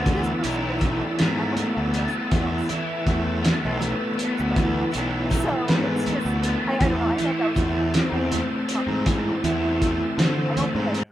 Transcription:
Already playing: picked electric bass D2, overdriven electric guitar A3 B3 E4, tonewheel organ E4 A4 B4 A5
0.05 overdriven electric guitar E3, kick, closed hi-hat, high conga
0.43 picked electric bass B1, overdriven electric guitar E4, closed hi-hat, low conga
0.81 overdriven electric guitar A3, kick, closed hi-hat, high conga
1.01 low conga
1.18 picked electric bass G#2, overdriven electric guitar B3, snare, closed hi-hat
1.56 overdriven electric guitar A3, closed hi-hat, high conga, low conga
1.77 picked electric bass D2
1.94 overdriven electric guitar B3, closed hi-hat
2.31 picked electric bass E2, overdriven electric guitar E3, kick, closed hi-hat, high conga
2.51 low conga
2.69 overdriven electric guitar E4, closed hi-hat, low conga
3.07 picked electric bass E2, overdriven electric guitar A3, kick, closed hi-hat
3.26 low conga
3.42 overdriven electric guitar B3, snare, closed hi-hat
3.65 picked electric bass B1
3.80 overdriven electric guitar A3, closed hi-hat, high conga, low conga
4.01 low conga
4.17 overdriven electric guitar B3, closed hi-hat, low conga
4.40 picked electric bass D2
4.56 overdriven electric guitar E3, kick, closed hi-hat, high conga
4.92 picked electric bass B1, overdriven electric guitar E4, closed hi-hat
5.31 overdriven electric guitar A3, kick, closed hi-hat, high conga
5.50 low conga
5.68 picked electric bass G#2, overdriven electric guitar B3, snare, closed hi-hat, low conga
5.88 low conga
6.06 overdriven electric guitar A3, closed hi-hat, high conga, low conga
6.25 picked electric bass D2, low conga
6.43 overdriven electric guitar B3, closed hi-hat
6.63 low conga
6.81 picked electric bass E2, overdriven electric guitar E3, tonewheel organ E4 C5, kick, closed hi-hat, high conga
7.18 overdriven electric guitar E4, closed hi-hat, low conga
7.56 picked electric bass E2, overdriven electric guitar A3, kick, closed hi-hat, high conga
7.76 low conga
7.93 overdriven electric guitar C4, snare, closed hi-hat
8.12 picked electric bass E2
8.31 overdriven electric guitar A3, closed hi-hat, high conga, low conga
8.51 low conga
8.68 overdriven electric guitar C4, closed hi-hat, low conga
8.87 picked electric bass G#2, low conga
9.06 overdriven electric guitar E3, kick, closed hi-hat, high conga
9.26 low conga
9.44 picked electric bass E2, overdriven electric guitar E4, closed hi-hat, low conga
9.82 overdriven electric guitar A3, kick, closed hi-hat, high conga
10.01 low conga
10.18 picked electric bass D3, overdriven electric guitar C4, snare, closed hi-hat
10.57 overdriven electric guitar A3, closed hi-hat, high conga, low conga
10.75 picked electric bass G#2, low conga
10.94 overdriven electric guitar C4, closed hi-hat

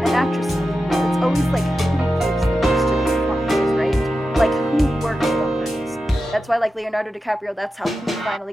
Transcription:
Already playing: fingered electric bass F1, string section C3 F3 G#3 D#4, grand piano F3 D#4 G#4, alto saxophone G#4
0.05 grand piano F3 D#4 G5, cross-stick, closed hi-hat
0.49 fingered electric bass G#1, closed hi-hat
0.90 grand piano F3 D#4 G5, closed hi-hat
1.34 fingered electric bass C2, closed hi-hat
1.57 closed hi-hat
1.78 fingered electric bass F1, cross-stick, closed hi-hat
1.99 grand piano A#4 D#5
2.20 fingered electric bass A#1, grand piano C5 F5, closed hi-hat
2.42 grand piano A#4 D#5, kick
2.62 fingered electric bass C2, grand piano C3 A#3 D#4 C5, string section G3 A#3, kick, closed hi-hat
3.05 grand piano A#3 D#4 C5, closed hi-hat
3.48 grand piano A#3 D#4 G4, cross-stick, closed hi-hat
3.93 kick, closed hi-hat
4.34 grand piano A#3 D#4 C5, kick, closed hi-hat
4.79 fingered electric bass G1, kick, closed hi-hat
5.01 closed hi-hat
5.20 grand piano A#3 D#4 C5, cross-stick, closed hi-hat
5.66 closed hi-hat
6.09 kick, crash
7.84 snare, reverse cymbal
8.07 snare

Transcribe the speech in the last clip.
and actress in a leading role. It's always like who gives the most to their performances, right? Like who worked the hardest. That's why, like Leonardo DiCaprio, that's how he finally